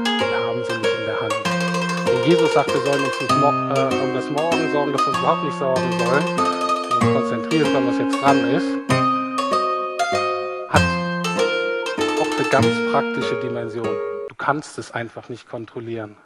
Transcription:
Already playing: A#3
0.05 G#4
0.19 A#4 C5 C#5
0.69 C5
0.83 A#4 C5 C#5
1.30 C#5
1.45 F3 C5
1.51 C5
1.60 C5
1.68 C5
1.74 C5
1.82 C5
1.89 C5
1.97 C5
2.05 F4 A#4 C5
2.16 A#4
2.23 A#4
2.31 A#4
2.39 A#4
2.45 A#4
2.51 A#4
2.59 A#4
2.67 F4 A#4 C5
2.76 C5
2.86 C5
2.93 C5
2.99 C5
3.05 C5
3.13 C5
3.20 C5
3.29 C3 D#5
3.76 A#4
3.90 C4 D#4 F#4 C5
4.38 C#5
4.51 C4 D#4 F#4 C5
4.98 D#5
5.12 F3 C#5
5.76 F3 C5
5.83 C5
5.92 C5
5.99 C5
6.06 C5
6.13 C5
6.21 C5
6.27 C5
6.37 C4 F4 A4 D#5
6.45 D#5
6.52 D#5
6.61 D#5
6.69 D#5
6.76 D#5
6.84 D#5
6.91 D#5
7.01 A#2 A#3 C#5
7.51 A#4
7.63 C#4 A#4 C5
8.13 C#5
8.26 C#4 A#4 C5
8.89 C3 C4 D#5
9.38 C#5
9.51 F#4 C5 D#5
9.99 F5
10.12 F#4 C5 D#5
10.74 F2 F3 C5
11.24 A4
11.36 D#4 F4 A#4 C5
11.86 C5
11.97 D#4 F4 A4
12.08 A4
12.17 A4
12.24 A4
12.32 A4
12.37 A4
12.44 A4
12.52 A4
12.58 A#2 A#3
12.62 A#4
13.21 G#4 A#4 C#5
13.84 G#4 A#4 C#5

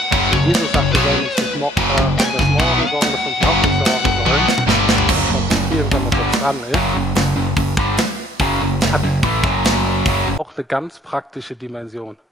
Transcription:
Already playing: F#5
0.11 F#1 F#2 C#3 F#3, kick, crash
0.31 F#1 F#2 C#3 C#5, kick
0.54 snare, crash
0.74 F#1 F#2 C#3, kick
0.93 B1 B2 F#3 C#5, kick, crash
0.97 B3
1.37 B4, snare, crash
1.77 F#1 F#2 C#3 F#3, kick, crash
1.98 F#1 F#2 C#3, kick
2.19 G#5, snare, crash
2.39 F#1 F#2 C#3, kick, snare
2.59 B1 B2 F#3 B3 F#5, kick, crash
2.80 F#5
3.01 snare, crash
3.43 F#1 F#2 C#3 F#3, kick, crash
3.63 F#1 F#2 C#3, kick
3.85 snare, crash
4.05 F#1 F#2 C#3, kick
4.25 B1 B2 F#3 B3, high tom
4.49 snare
4.58 mid tom
4.67 G1 G2 D3 G3, snare
4.89 snare
4.98 floor tom
5.08 F#1 F#2 C#3 F#3, kick, crash
5.29 F#1 F#2 C#3
5.50 F#1 F#2 C#3, snare, open hi-hat
5.72 F#1 F#2 C#3
5.92 F#1 F#2 C#3, kick, open hi-hat
6.12 G1 G2 D3 G3, kick
6.32 snare, open hi-hat
6.74 F#1 F#2 C#3 F#3, kick, open hi-hat
6.94 F#1 F#2 C#3
7.15 F#1 F#2 C#3, snare, open hi-hat
7.36 F#1 F#2 C#3
7.57 F#1 F#2 C#3, kick, open hi-hat
7.77 G1 G2 D3 G3, kick
7.97 snare, open hi-hat
8.39 F#1 F#2 C#3 F#3, kick, open hi-hat
8.61 F#1 F#2 C#3
8.81 F#1 F#2 C#3, snare, open hi-hat
9.03 F#1 F#2 C#3
9.23 A1 A2 E3 A3, kick, open hi-hat
9.43 F#1 F#2 C#3 F#3, kick
9.65 snare, open hi-hat
10.06 F#1 F#2 C#3 F#3, kick, open hi-hat
10.27 F#1 F#2 C#3

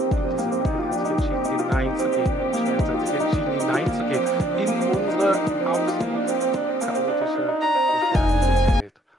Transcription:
Already playing: F3 A#3 D#4 G4
0.11 D4, kick, shaker
0.25 C4
0.38 A#3, shaker
0.51 C4, shaker
0.65 D#4, kick, shaker
0.78 F4
0.92 D4, shaker
1.05 D#4, shaker
1.18 D4, kick, shaker
1.32 C4
1.45 D#4, shaker
1.58 F4, shaker
1.72 C4, kick, shaker
1.86 D#4
1.99 C4, shaker
2.12 C4, shaker
2.26 D4, kick, shaker
2.40 C4
2.53 A#3, shaker
2.66 C4, shaker
2.79 D#4, kick, shaker
2.93 F4
3.06 D4, shaker
3.20 D#4, shaker
3.33 D4, kick, shaker
3.47 C4
3.60 D#4, shaker
3.73 F4, shaker
3.86 F3 A#3, kick, shaker
4.00 D4
4.14 C4, shaker
4.26 C4, shaker
4.40 D4, kick, shaker
4.54 C4
4.67 A#3, shaker
4.81 C4, shaker
4.93 D4, kick, shaker
5.07 D#4
5.20 D4, shaker
5.33 D#4, shaker
5.47 D4, kick, shaker
5.60 C4
5.74 D#4, shaker
5.87 F4, shaker
6.01 A#3, kick, shaker
6.14 D4
6.28 C4, shaker
6.41 C4, shaker
6.54 D4, kick, shaker
6.68 C4
6.81 A#3, shaker
6.94 C4, shaker
7.08 D4
7.21 D#4
7.35 D4
7.48 D#4
7.62 D4 A#5
7.75 C4
7.88 D#4
8.02 F4
8.15 F1 D#4 G#5, kick, shaker
8.23 A#3
8.28 D4 G#4, shaker
8.42 C4, shaker
8.55 C4, shaker
8.68 A#3 D#4, kick, shaker

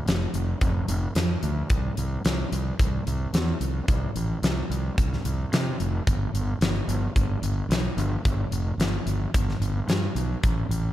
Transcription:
0.06 F1, snare, closed hi-hat
0.33 F1, closed hi-hat
0.61 F1, kick, closed hi-hat
0.88 F1, closed hi-hat
1.15 F2, snare, closed hi-hat
1.43 D2, closed hi-hat
1.70 C2, kick, closed hi-hat
1.97 C2, closed hi-hat
2.25 C2, snare, closed hi-hat
2.52 C2, closed hi-hat
2.79 C2, kick, closed hi-hat
3.06 C2, closed hi-hat
3.33 E2, snare, closed hi-hat
3.60 C2, closed hi-hat
3.88 C2, kick, closed hi-hat
4.15 A1, closed hi-hat
4.42 C2, snare, closed hi-hat
4.70 C2, closed hi-hat
4.98 C2, kick, closed hi-hat
5.13 snare
5.25 C2, closed hi-hat
5.53 C3, snare, closed hi-hat
5.80 F1, closed hi-hat
6.07 G1, kick, closed hi-hat
6.34 G1, closed hi-hat
6.61 G1, snare, closed hi-hat
6.88 G1, closed hi-hat
7.15 G1, kick, closed hi-hat
7.42 G1, closed hi-hat
7.69 B1, snare, closed hi-hat
7.96 G1, closed hi-hat
8.25 G1, kick, closed hi-hat
8.51 F1, closed hi-hat
8.78 G1, snare, closed hi-hat
9.06 G1, closed hi-hat
9.34 G1, kick, closed hi-hat
9.49 snare
9.60 G1, closed hi-hat
9.88 G2, snare, closed hi-hat
10.15 B1, closed hi-hat
10.43 A1, kick, closed hi-hat
10.69 A1, closed hi-hat

